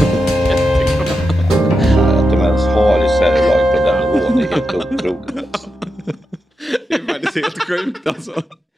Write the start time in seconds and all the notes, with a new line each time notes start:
Already playing: G1 D3 G3 C4 F4 A#4
0.00 F2 C5
0.15 muted upright bass stroke
0.26 A#1, hi-hat pedal, ride
0.45 kick, ride
0.56 C2, ride
0.75 kick
0.86 D2, hi-hat pedal, ride
1.06 snare, ride
1.18 F2, mid tom
1.50 G2 D#3 A3 D4 G4 C5, hi-hat pedal, mid tom
1.70 C2, floor tom
1.78 C3
1.83 C2 D#2 G3 C5, kick, crash
1.91 D#4
1.96 G4
2.04 cymbal swell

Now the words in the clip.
Jätteglad. Att de ens har reservlag på den där nivån, det är helt otroligt. Alltså. Det är faktiskt helt sjukt alltså.